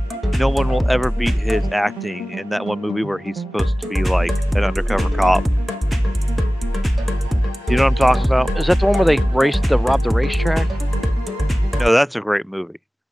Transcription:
Already playing: ambient pad F4 A#4 F5
0.10 synth pluck A#3, closed hi-hat, low woodblock
0.23 sub bass G1, synth pluck G3, cowbell
0.34 kick, clap
0.47 synth pluck A#3
0.57 sub bass G1, synth pluck G3, closed hi-hat, cowbell
0.70 low woodblock
0.80 synth pluck A#3, kick
0.93 synth pluck G3
1.03 sub bass D1, closed hi-hat
1.16 synth pluck A#3
1.27 synth pluck G3, kick, clap
1.40 sub bass G1
1.50 synth pluck A#3, closed hi-hat, cowbell, low woodblock
1.63 synth pluck G3
1.86 synth pluck A#3
1.96 synth pluck G3
2.20 synth pluck A#3
2.33 synth pluck G3
2.56 synth pluck A#3
2.66 synth pluck G3
2.89 synth pluck G3
3.02 synth pluck D3
3.26 synth pluck G3
3.36 synth pluck F3
3.59 sub bass G1, synth pluck G3, ambient pad F4, kick, cross-stick, closed hi-hat
3.71 ambient pad A#4
3.82 synth pluck A#3, closed hi-hat, cowbell
3.95 sub bass G1, synth pluck G3, cross-stick, closed hi-hat
4.06 kick, clap, closed hi-hat
4.19 synth pluck A#3
4.29 sub bass G1, synth pluck G3, cross-stick, closed hi-hat, cowbell
4.35 closed hi-hat
4.42 closed hi-hat
4.52 synth pluck A#3, kick, closed hi-hat
4.65 synth pluck G3, cross-stick
4.75 sub bass D1, marimba F4, closed hi-hat
4.88 synth pluck A#3, marimba F4, closed hi-hat
4.99 synth pluck G3, marimba D4, kick, cross-stick, clap, closed hi-hat
5.12 sub bass G1, marimba D4, cowbell
5.22 synth pluck A#3, closed hi-hat, low woodblock
5.34 synth pluck G3, ambient pad G5, cross-stick, closed hi-hat
5.45 sub bass G1, kick, closed hi-hat
5.58 synth pluck A#3
5.69 synth pluck G3, cross-stick, closed hi-hat, low woodblock
5.81 sub bass G1, closed hi-hat
5.92 synth pluck A#3, kick, clap, closed hi-hat
6.05 synth pluck G3, cross-stick
6.15 sub bass G1, closed hi-hat
6.22 closed hi-hat
6.28 synth pluck A#3, closed hi-hat
6.38 synth pluck G3, kick, cross-stick, closed hi-hat, cowbell
6.61 sub bass D1, synth pluck A#3, closed hi-hat
6.75 synth pluck G3, cross-stick, closed hi-hat
6.85 kick, clap, closed hi-hat
6.98 sub bass G1, synth pluck A#3, cowbell
7.08 synth pluck G3, cross-stick, closed hi-hat
7.21 closed hi-hat
7.31 sub bass G1, synth pluck A#3, kick, closed hi-hat
7.44 synth pluck G3, cross-stick
7.55 closed hi-hat
7.67 sub bass G1, synth pluck A#3, closed hi-hat, cowbell
7.78 synth pluck G3, kick, cross-stick, clap, closed hi-hat
8.01 sub bass G1, synth pluck A#3, closed hi-hat, cowbell
8.07 closed hi-hat
8.14 synth pluck G3, cross-stick, closed hi-hat
8.24 kick, closed hi-hat
8.37 synth pluck A#3
8.48 sub bass D1, synth pluck G3, cross-stick, closed hi-hat
8.61 closed hi-hat
8.71 synth pluck A#3, kick, clap, closed hi-hat
8.84 sub bass G1, synth pluck G3, cross-stick
8.94 closed hi-hat, cowbell, low woodblock
9.06 synth pluck A#3, ambient pad C6, closed hi-hat
9.17 sub bass G1, synth pluck G3, kick, cross-stick, closed hi-hat
9.41 synth pluck A#3, closed hi-hat, low woodblock
9.54 sub bass G1, synth pluck G3, cross-stick, closed hi-hat
9.64 kick, clap, closed hi-hat
9.77 synth pluck A#3
9.87 sub bass G1, synth pluck G3, kick, cross-stick, closed hi-hat
9.94 closed hi-hat
10.00 closed hi-hat
10.10 synth pluck A#3, kick, closed hi-hat
10.23 synth pluck G3, cross-stick, cowbell
10.34 sub bass G1, closed hi-hat
10.47 synth pluck F3, closed hi-hat
10.57 synth pluck G3, kick, cross-stick, clap, closed hi-hat
10.70 sub bass G1, synth pluck G3, cowbell
10.80 synth pluck D4, closed hi-hat
10.93 synth pluck G3, cross-stick, closed hi-hat
11.03 sub bass G1, synth pluck D3, kick, cross-stick, closed hi-hat
11.16 synth pluck A#3
11.27 synth pluck G3, closed hi-hat, cowbell
11.40 sub bass G1, synth pluck D3, cross-stick, closed hi-hat
11.50 synth pluck A#3, kick, clap, closed hi-hat
11.63 synth pluck G3
11.73 sub bass G1, synth pluck D3, cross-stick, closed hi-hat, cowbell
11.80 closed hi-hat

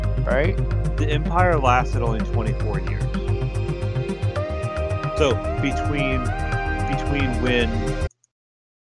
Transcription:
Already playing: sub bass G#1, synth texture D#3 D#7, string machine F4 G4 C5 F5
0.03 analog synth bass G#2, percussion blips, shaker
0.17 analog synth bass C3, shaker
0.31 analog synth bass G3, shaker
0.44 analog synth bass G#2, percussion blips, shaker
0.58 analog synth bass C3, shaker
0.71 analog synth bass G#2, percussion blips, shaker
0.85 analog synth bass D#3, shaker
0.98 analog synth bass G#2, percussion blips, shaker
1.12 analog synth bass C3, shaker
1.25 analog synth bass G3, shaker
1.39 analog synth bass G#2, shaker
1.52 analog synth bass C3, shaker
1.66 analog synth bass G#2, shaker
1.79 analog synth bass D#3, shaker
1.93 analog synth bass G#2, shaker
2.06 analog synth bass C3, shaker
2.20 analog synth bass G3, percussion blips, shaker
2.33 analog synth bass G#2, shaker
2.47 analog synth bass C3, shaker
2.60 analog synth bass G#2, percussion blips, shaker
2.74 analog synth bass D#3, shaker
2.87 analog synth bass G#2, percussion blips, shaker
3.01 analog synth bass C3, shaker
3.14 analog synth bass G3, percussion blips, shaker
3.28 analog synth bass G#2, shaker
3.41 analog synth bass C3, shaker
3.55 analog synth bass G#2, shaker
3.68 analog synth bass D#3, shaker
3.82 analog synth bass G#2, shaker
3.95 analog synth bass C3, shaker
4.09 analog synth bass G3, shaker
4.22 analog synth bass G#2, shaker
4.36 sub bass D#1, analog synth bass G2, string machine D#4, analog synth lead D#5, percussion blips, shaker
4.49 analog synth bass D#2, shaker
4.62 analog synth bass A#2, string machine C5, shaker
4.76 analog synth bass D#2, percussion blips, shaker
4.90 analog synth bass G2, analog synth lead D#5, shaker
5.03 analog synth bass D3, percussion blips, shaker
5.17 analog synth bass D#2, shaker
5.30 analog synth bass G2, percussion blips, shaker
5.38 string machine F5
5.44 analog synth bass D#2, analog synth lead F5, shaker
5.57 analog synth bass A#2, shaker
5.71 analog synth bass D#2, shaker
5.84 analog synth bass G2, shaker
5.98 analog synth bass D3, analog synth lead D#5, shaker
6.11 analog synth bass D#2, shaker
6.25 analog synth bass G2, analog synth lead G5, shaker
6.38 analog synth bass D#2, shaker
6.52 analog synth bass A#2, percussion blips, shaker
6.66 analog synth bass D#2, shaker
6.79 analog synth bass G2, shaker
6.93 analog synth bass D3, percussion blips, shaker
7.06 analog synth bass D#2, shaker
7.20 analog synth bass G2, percussion blips, shaker
7.33 analog synth bass D#2, shaker
7.47 analog synth bass A#2, percussion blips, shaker
7.60 analog synth bass D#2, shaker
7.74 analog synth bass G2, shaker
7.87 analog synth bass D3, shaker
8.01 analog synth bass D#2, shaker

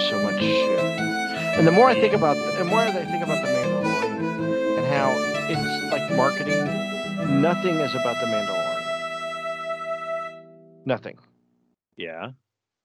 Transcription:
Already playing: steel-string acoustic guitar B3 D4, fiddle D5, accordion D5
0.11 steel-string acoustic guitar B3 D4 G4
0.21 steel-string acoustic guitar G3 B3 D4 G4
0.40 steel-string acoustic guitar A2 E3 A3 C4 E4, accordion C5, fiddle C5
0.49 steel-string acoustic guitar A3 C4 E4
0.59 accordion D5
0.68 steel-string acoustic guitar A3 C4 E4
0.78 steel-string acoustic guitar E3 A3 C4 E4, accordion E5, fiddle E5
0.97 steel-string acoustic guitar A2 E3 A3 C4 E4, accordion F#5, fiddle F#5
1.07 steel-string acoustic guitar A3 C4 E4
1.26 steel-string acoustic guitar A3 C4 E4
1.35 steel-string acoustic guitar E3 A3 C4 E4, accordion E5, fiddle E5
1.54 steel-string acoustic guitar D2 A2 D3 A3 D4 F#4, fiddle D5, accordion D5
1.64 steel-string acoustic guitar D3 A3 D4 F#4
1.83 steel-string acoustic guitar D3 A3 D4 F#4
1.92 steel-string acoustic guitar D3 A3 D4 F#4, fiddle C5, accordion C5
2.11 steel-string acoustic guitar D2 A2 D3 A3 D4 F#4, fiddle D5, accordion D5
2.21 steel-string acoustic guitar D3 A3 D4 F#4
2.41 steel-string acoustic guitar D3 A3 D4 F#4
2.51 steel-string acoustic guitar D3 A3 D4 F#4
2.68 steel-string acoustic guitar E3 G3 B3 G4, accordion E5, fiddle E5
2.79 steel-string acoustic guitar G3 B3 G4
2.88 fiddle G5, accordion G5
2.97 steel-string acoustic guitar G3 B3 G4
3.06 steel-string acoustic guitar E3 G3 B3 G4, fiddle G5, accordion G5
3.24 steel-string acoustic guitar E3 G3 B3 G4, fiddle E5, accordion E5
3.35 steel-string acoustic guitar G3 B3 G4, accordion E5
3.45 fiddle D5, accordion D5
3.54 steel-string acoustic guitar G3 B3 G4
3.62 steel-string acoustic guitar E3 G3 B3 G4, fiddle C5
3.81 steel-string acoustic guitar A2 E3 A3 C4 E4, accordion B4, fiddle B4
3.93 steel-string acoustic guitar A3
4.01 accordion A4, fiddle A4
4.09 steel-string acoustic guitar A3 C4 E4
4.16 steel-string acoustic guitar E3 C4, accordion C5
4.20 steel-string acoustic guitar A3 E4, accordion B4, fiddle B4
4.38 steel-string acoustic guitar A2 E3 A3 C4 E4, fiddle C5, accordion C5
4.48 steel-string acoustic guitar A3 C4 E4
4.66 steel-string acoustic guitar A3 C4 E4
4.76 steel-string acoustic guitar E3 A3 C4 E4
4.95 steel-string acoustic guitar D2 A2 D3 A3 D4 F#4, fiddle D5, accordion D5
5.04 steel-string acoustic guitar D3 A3 D4 F#4
5.24 steel-string acoustic guitar D3 A3 D4 F#4
5.33 steel-string acoustic guitar D3 A3 D4 F#4, fiddle E5, accordion E5
5.53 steel-string acoustic guitar D2 A2 D3 A3 D4 F#4, accordion F#5, fiddle F#5
5.62 steel-string acoustic guitar D3 A3 D4 F#4
5.72 accordion F#5
5.80 steel-string acoustic guitar D3 A3 D4 F#4
5.90 steel-string acoustic guitar D3 A3 D4 F#4, accordion E5, fiddle E5
6.08 steel-string acoustic guitar E3 G3 B3 G4, accordion D5, fiddle D5
6.18 steel-string acoustic guitar G3 B3 G4
6.37 steel-string acoustic guitar G3 B3 G4
6.47 steel-string acoustic guitar E3 G3 B3 G4, accordion D5, fiddle D5
6.59 accordion F#5
6.66 steel-string acoustic guitar E3 G3 B3 G4, accordion E5, fiddle E5
6.75 steel-string acoustic guitar G3 B3 G4
6.93 steel-string acoustic guitar G3 B3 G4
7.03 steel-string acoustic guitar E3 G3 B3 G4
7.17 steel-string acoustic guitar E3, accordion D5
7.24 steel-string acoustic guitar G3 B3, accordion E5, fiddle E5
7.31 steel-string acoustic guitar G4

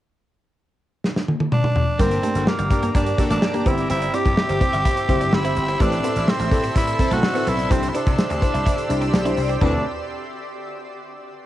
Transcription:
1.04 snare
1.16 snare
1.28 high tom
1.40 high tom
1.52 tenor saxophone D4, mid tom
1.64 mid tom
1.76 floor tom
1.99 slap bass G1, fm electric piano G2 A#3 D4 G4 A#4, clean electric guitar G3, tenor saxophone C4, analog polysynth D4 G4 A#4, ambient pad G4 D5 A#5 D6, kick, closed hi-hat
2.11 muted clean electric guitar stroke, closed hi-hat
2.22 clean electric guitar A3, fm electric piano A#3 D4 G4 A#4, closed hi-hat
2.35 slap bass G1, analog polysynth D4 F#4 A4, closed hi-hat
2.47 tenor saxophone A#3, snare
2.59 slap bass G1, clean electric guitar G3, closed hi-hat
2.70 slap bass G2, fm electric piano A#3 D4 G4 A#4, analog polysynth D4 G4 A#4, muted clean electric guitar stroke, kick, closed hi-hat
2.83 clean electric guitar A#3, closed hi-hat
2.95 slap bass G2, clean electric guitar A#3, analog polysynth D4 G4 A#4, tenor saxophone D4, kick, closed hi-hat
3.07 muted clean electric guitar stroke, closed hi-hat
3.18 fm electric piano A#3 D4 G4 A#4, analog polysynth D4 F#4 A4, kick, closed hi-hat
3.30 slap bass A1, clean electric guitar A3, tenor saxophone D4, closed hi-hat
3.42 muted clean electric guitar stroke, snare
3.54 fm electric piano A#3 D4 G4 A#4, clean electric guitar A#3, closed hi-hat
3.66 slap bass G1, fm electric piano G2 C4 E4 G4 C5, clean electric guitar B3, tenor saxophone E4, ambient pad E5 C6 E6, kick, closed hi-hat
3.78 closed hi-hat
3.90 slap bass G1, clean electric guitar C4, tenor saxophone E4, closed hi-hat
4.02 muted clean electric guitar stroke, closed hi-hat
4.13 fm electric piano C4 E4 G4 C5, clean electric guitar D4, tenor saxophone G4, closed hi-hat
4.25 slap bass G2, kick, closed hi-hat
4.37 snare
4.49 slap bass G1, clean electric guitar C4, closed hi-hat
4.60 fm electric piano C4 E4 G4 C5, muted clean electric guitar stroke, kick, closed hi-hat
4.73 slap bass G1, clean electric guitar E4, closed hi-hat
4.85 clean electric guitar E4, kick, closed hi-hat
4.97 muted clean electric guitar stroke, closed hi-hat
5.08 slap bass F#1, fm electric piano C4 E4 G4 C5, kick, closed hi-hat
5.21 clean electric guitar D4, closed hi-hat
5.33 slap bass G1, tenor saxophone E4, snare
5.44 fm electric piano C4 E4 G4 C5, clean electric guitar E4, closed hi-hat
5.56 slap bass G1, muted clean electric guitar stroke, closed hi-hat
5.68 clean electric guitar C4, closed hi-hat
5.80 slap bass A1, fm electric piano A2 C4 E4 A4 C5, clean electric guitar A3, tenor saxophone D4, analog polysynth E4 G4 B4, ambient pad A4, kick, closed hi-hat
5.92 muted clean electric guitar stroke, closed hi-hat
6.04 clean electric guitar B3, fm electric piano C4 E4 A4 C5, closed hi-hat
6.16 slap bass A1, analog polysynth C4 E4 A4, closed hi-hat
6.28 tenor saxophone C4, snare
6.40 slap bass A1, clean electric guitar A3, closed hi-hat
6.51 slap bass A2, fm electric piano C4 E4 A4 D5, analog polysynth E4 G4 B4, muted clean electric guitar stroke, kick, closed hi-hat
6.64 clean electric guitar C4, closed hi-hat
6.76 slap bass A2, clean electric guitar C4, analog polysynth E4 G4 B4, tenor saxophone E4, kick, closed hi-hat
6.87 muted clean electric guitar stroke, closed hi-hat
6.99 fm electric piano C4 E4 A4 C5, analog polysynth C4 E4 A4, kick, closed hi-hat
7.11 slap bass B1, clean electric guitar A3, tenor saxophone F#4, closed hi-hat
7.23 muted clean electric guitar stroke, snare
7.35 clean electric guitar B3, fm electric piano C4 E4 A4 C5, closed hi-hat
7.47 slap bass B1, clean electric guitar B3, tenor saxophone E4, closed hi-hat
7.59 closed hi-hat
7.70 slap bass C2, fm electric piano C3 D4 E4 G4 C5, clean electric guitar C4, tenor saxophone C4, ambient pad G4 D5 E6, kick, closed hi-hat
7.83 muted clean electric guitar stroke, closed hi-hat
7.89 tenor saxophone E4
7.94 fm electric piano D4 E4 G4 C5, clean electric guitar D4, tenor saxophone D4, closed hi-hat
8.07 slap bass C3, kick, closed hi-hat
8.18 snare, tambourine
8.30 slap bass D2, clean electric guitar C4, closed hi-hat
8.42 fm electric piano D4 E4 G4 C5, muted clean electric guitar stroke, kick, closed hi-hat
8.54 slap bass C2, clean electric guitar E4, closed hi-hat
8.66 clean electric guitar E4, kick, closed hi-hat
8.78 muted clean electric guitar stroke, closed hi-hat
8.89 slap bass C2, fm electric piano D4 E4 G4 D5, closed hi-hat
9.02 clean electric guitar D4, closed hi-hat
9.14 slap bass B1, snare, tambourine
9.25 fm electric piano D4 E4 G4 C5, clean electric guitar E4, closed hi-hat
9.37 slap bass C2, muted clean electric guitar stroke, open hi-hat
9.49 clean electric guitar C4, closed hi-hat
9.61 fm electric piano D2 C4 E4 F#4 B4, slap bass D2, analog polysynth F#3 E4 A4, clean electric guitar D4, tenor saxophone D4, kick, floor tom, china

